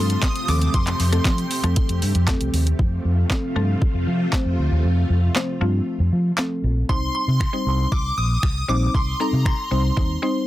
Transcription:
0.00 0.15 G2 medium
0.00 2.75 C3 medium
0.00 0.23 F3 medium
0.00 0.23 A3 medium
0.00 2.75 A3 medium
0.00 0.23 C4 medium
0.00 0.44 F4 medium
0.00 0.23 A4 medium
0.00 0.24 C6 medium
0.10 closed hi-hat soft
0.22 0.49 D#6 medium
0.22 kick loud
0.22 snare medium
0.22 clap loud
0.22 closed hi-hat medium
0.36 closed hi-hat medium
0.48 0.67 D#2 loud
0.48 0.81 F3 medium
0.48 0.81 A3 medium
0.48 0.81 C4 medium
0.48 2.77 G4 medium
0.48 0.81 A4 medium
0.48 0.60 D6 medium
0.48 open hi-hat medium
0.62 closed hi-hat soft
0.74 0.92 F2 loud
0.74 1.73 C6 medium
0.74 kick loud
0.74 closed hi-hat medium
0.87 clap medium
0.87 closed hi-hat medium
1.00 1.18 F2 loud
1.00 open hi-hat medium
1.12 1.39 F3 medium
1.12 1.39 A3 medium
1.12 1.39 C4 medium
1.12 1.39 A4 medium
1.12 closed hi-hat medium
1.25 1.43 F3 loud
1.25 kick loud
1.25 snare medium
1.25 clap loud
1.25 closed hi-hat medium
1.38 closed hi-hat soft
1.51 open hi-hat medium
1.63 1.73 F2 medium
1.63 1.96 F3 loud
1.63 1.96 A3 medium
1.63 1.97 C4 medium
1.63 1.97 A4 loud
1.63 closed hi-hat soft
1.76 kick loud
1.76 closed hi-hat medium
1.89 1.98 F2 medium
1.89 closed hi-hat medium
2.02 2.11 G2 medium
2.02 open hi-hat medium
2.15 2.33 F2 medium
2.15 closed hi-hat soft
2.28 2.54 F3 loud
2.28 2.54 A3 medium
2.28 2.54 C4 medium
2.28 2.54 A4 loud
2.28 kick loud
2.28 snare medium
2.28 clap loud
2.28 closed hi-hat medium
2.41 2.50 C2 medium
2.41 closed hi-hat medium
2.53 2.72 D#2 loud
2.53 open hi-hat medium
2.67 closed hi-hat soft
2.79 2.97 F2 loud
2.79 6.85 C3 medium
2.79 6.85 A3 medium
2.79 6.85 F4 medium
2.79 kick loud
3.05 3.23 F2 loud
3.30 3.43 F3 loud
3.30 3.43 A3 medium
3.30 3.43 C4 medium
3.30 3.44 A4 loud
3.30 kick loud
3.30 snare medium
3.30 clap loud
3.56 3.74 G2 medium
3.56 3.95 F3 medium
3.56 3.95 A3 medium
3.56 3.95 C4 medium
3.56 3.95 A4 loud
3.82 kick loud
3.94 4.04 F2 medium
4.07 4.25 F3 loud
4.33 4.85 F3 medium
4.33 4.85 A3 medium
4.33 4.85 C4 medium
4.33 4.86 C5 loud
4.33 kick loud
4.33 snare medium
4.33 clap loud
4.46 4.55 F2 medium
4.59 4.68 D2 medium
4.71 4.81 D#2 medium
4.84 5.02 F2 loud
5.10 5.28 F2 loud
5.35 5.48 F3 loud
5.35 5.49 A3 medium
5.35 5.49 C4 medium
5.35 5.49 C5 loud
5.35 snare medium
5.35 clap loud
5.61 5.79 G2 medium
5.61 6.00 F3 medium
5.61 6.00 A3 medium
5.61 6.01 C4 medium
5.61 6.01 F4 loud
6.00 6.09 F2 medium
6.12 6.31 F3 medium
6.38 6.89 F3 medium
6.38 6.89 A3 medium
6.38 6.88 C4 medium
6.38 6.89 A4 loud
6.38 snare medium
6.38 clap loud
6.64 6.82 A#1 loud
6.89 7.07 C2 loud
6.89 7.22 G3 medium
6.89 7.22 C4 medium
6.89 7.22 D#4 medium
6.89 7.22 C5 medium
6.89 7.14 C6 medium
6.89 kick loud
7.15 7.94 C6 medium
7.28 7.46 C3 medium
7.40 finger snap loud
7.40 kick loud
7.53 8.06 G3 medium
7.53 8.06 C4 medium
7.53 8.06 D#4 medium
7.53 8.06 C5 medium
7.66 7.84 C2 medium
7.92 8.10 C2 medium
7.92 8.18 D6 medium
7.92 kick loud
8.18 8.36 A#1 medium
8.18 8.65 D#6 loud
8.43 8.61 C2 medium
8.43 finger snap loud
8.43 kick loud
8.68 8.87 A#1 loud
8.68 8.95 G3 medium
8.68 8.95 C4 medium
8.68 8.95 D#4 medium
8.68 8.95 C5 medium
8.68 8.81 D6 medium
8.94 9.13 C2 loud
8.94 9.21 C6 medium
8.94 kick loud
9.20 9.46 G3 medium
9.20 9.46 C4 medium
9.20 9.46 D#4 medium
9.20 9.46 A4 medium
9.20 9.44 A#5 medium
9.33 9.51 C3 loud
9.46 10.46 C6 medium
9.46 finger snap loud
9.46 kick loud
9.71 9.90 C2 medium
9.71 9.84 G3 medium
9.71 9.84 C4 medium
9.71 9.85 D#4 medium
9.71 9.85 C5 medium
9.97 10.15 D#2 medium
9.97 10.10 G3 medium
9.97 10.10 C4 medium
9.97 10.10 D#4 medium
9.97 10.10 C5 medium
9.97 kick loud
10.22 10.46 G3 loud
10.22 10.46 C4 medium
10.22 10.46 D#4 medium
10.22 10.46 C5 loud

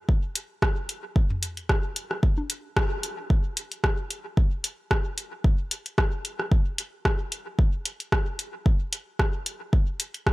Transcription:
0.09 kick loud
0.35 closed hi-hat medium
0.62 kick loud
0.62 cross-stick medium
0.89 closed hi-hat medium
1.16 kick loud
1.30 mid tom medium
1.43 closed hi-hat medium
1.57 closed hi-hat soft
1.69 kick loud
1.69 cross-stick medium
1.96 closed hi-hat medium
2.11 cross-stick soft
2.23 kick loud
2.38 high conga medium
2.50 closed hi-hat medium
2.77 kick loud
2.77 cross-stick medium
3.03 closed hi-hat medium
3.30 kick loud
3.57 closed hi-hat medium
3.72 closed hi-hat soft
3.84 kick loud
3.84 cross-stick medium
4.11 closed hi-hat medium
4.37 kick loud
4.64 closed hi-hat medium
4.91 kick loud
4.91 cross-stick medium
5.18 closed hi-hat medium
5.44 kick loud
5.71 closed hi-hat medium
5.86 closed hi-hat soft
5.98 kick loud
5.98 cross-stick medium
6.25 closed hi-hat medium
6.39 cross-stick soft
6.52 kick loud
6.78 closed hi-hat medium
7.05 kick loud
7.05 cross-stick medium
7.32 closed hi-hat medium
7.59 kick loud
7.85 closed hi-hat medium
8.00 closed hi-hat soft
8.12 kick loud
8.12 cross-stick medium
8.39 closed hi-hat medium
8.66 kick loud
8.93 closed hi-hat loud
9.19 kick loud
9.19 cross-stick medium
9.46 closed hi-hat medium
9.73 kick loud
10.00 closed hi-hat medium
10.14 closed hi-hat soft
10.27 kick loud
10.27 cross-stick medium

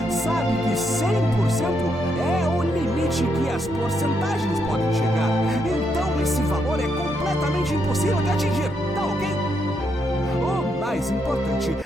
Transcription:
0.00 1.60 A1 medium
0.00 1.59 A2 medium
0.00 2.63 F3 medium
0.00 2.63 C4 medium
0.00 2.63 F4 medium
0.00 2.63 A4 medium
0.00 1.09 F5 medium
1.12 1.64 E5 medium
1.64 2.67 F1 medium
1.64 2.67 F2 medium
1.64 2.67 D5 medium
2.67 3.70 E1 medium
2.67 3.70 E2 medium
2.67 3.70 E3 medium
2.67 3.68 E4 medium
2.67 3.67 G4 medium
2.67 3.69 A#4 medium
2.67 3.19 C5 medium
3.17 3.68 A#4 medium
3.69 4.69 G1 medium
3.69 4.68 G2 medium
3.69 4.69 E3 medium
3.69 4.68 E4 medium
3.69 4.69 G4 medium
3.69 4.69 A#4 medium
3.69 4.19 A#5 medium
4.19 4.70 A5 medium
4.69 5.70 A1 medium
4.69 5.70 A2 medium
4.69 5.69 E3 medium
4.69 5.69 E4 medium
4.69 5.69 A4 medium
4.69 5.71 C5 medium
4.69 5.69 G5 medium
5.68 7.68 D2 medium
5.68 7.67 D3 medium
5.68 6.71 F3 medium
5.68 6.71 D4 medium
5.68 6.68 A4 medium
5.68 6.68 D5 soft
5.68 6.18 E5 medium
6.19 6.69 D5 medium
6.68 7.70 F3 medium
6.68 7.70 D4 medium
6.68 7.69 A4 soft
6.68 7.69 D5 soft
6.68 7.20 D6 medium
7.17 7.70 C6 medium
7.69 8.73 G1 medium
7.69 8.74 G2 soft
7.69 8.73 G4 medium
7.69 8.72 D5 medium
7.69 8.74 A#5 medium
7.73 8.73 F3 medium
7.73 8.74 D4 medium
8.73 9.78 G1 soft
8.73 9.78 G2 soft
8.73 9.79 F3 soft
8.73 9.79 D4 soft
8.73 9.78 G4 soft
8.73 9.78 D5 soft
8.73 9.78 B5 medium
9.79 10.87 C2 soft
9.79 10.88 C3 soft
9.79 10.88 F3 soft
9.79 10.90 F4 soft
9.79 10.89 A4 soft
9.79 10.88 C5 soft
9.79 10.34 G5 medium
10.33 10.88 F5 soft
10.89 11.82 C2 soft
10.89 11.82 C3 soft
10.89 11.82 G3 soft
10.89 11.82 C4 soft
10.89 11.82 A#4 soft
10.89 11.82 C5 soft
10.89 11.82 E5 medium

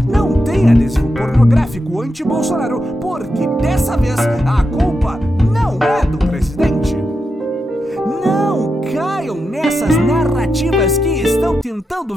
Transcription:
0.00 0.14 G#3 soft
0.00 0.11 C#4 soft
0.00 0.13 D4 soft
0.00 0.15 F4 soft
0.06 1.71 G3 soft
0.06 1.73 A#3 soft
0.14 0.34 D#3 medium
0.14 1.75 D4 soft
0.18 1.77 D#4 soft
0.35 0.56 G2 medium
0.54 0.73 A#2 medium
0.75 0.90 D3 medium
0.96 1.15 D#3 medium
1.15 1.34 C3 medium
1.34 1.53 A#2 medium
1.56 1.77 D3 medium
1.77 2.08 D#3 medium
2.25 3.34 F#3 soft
2.25 3.31 A3 soft
2.25 3.35 C4 soft
2.29 3.37 D#4 soft
3.29 6.56 F3 soft
3.29 6.58 A3 soft
3.36 6.60 C4 soft
3.36 4.71 D4 soft
3.59 3.76 C2 medium
3.77 3.96 F2 medium
3.98 4.18 A2 medium
4.18 4.38 A#2 medium
4.39 4.57 C3 medium
4.57 4.77 D3 medium
4.70 6.56 A#3 soft
4.70 6.57 D4 soft
4.80 4.95 D#3 loud
5.01 5.21 D3 medium
5.21 5.39 F2 medium
5.39 5.58 A2 medium
5.61 5.81 C3 medium
5.81 6.02 D3 medium
6.02 6.20 D#3 medium
6.21 6.40 F3 loud
6.42 6.57 D3 medium
6.57 8.21 G3 soft
6.57 8.21 A#3 soft
6.57 8.22 D4 soft
6.57 8.22 D#4 soft
6.63 6.83 D#3 medium
6.83 7.00 G2 medium
7.40 7.90 C5 soft
7.68 8.10 A#4 medium
7.96 8.38 G4 medium
8.24 9.88 D#3 medium
8.24 9.87 G3 medium
8.24 9.87 A3 soft
8.24 9.86 C4 soft
9.64 9.89 D4 medium
9.85 11.46 A#1 medium
9.85 11.61 F3 soft
9.85 11.61 C4 soft
9.90 11.22 D4 medium
9.90 10.50 F4 medium
10.50 10.72 D#4 medium
10.73 11.20 G4 medium
11.21 11.61 A#3 soft
11.21 11.61 D4 soft
11.21 11.61 A4 medium
11.50 11.61 F1 medium

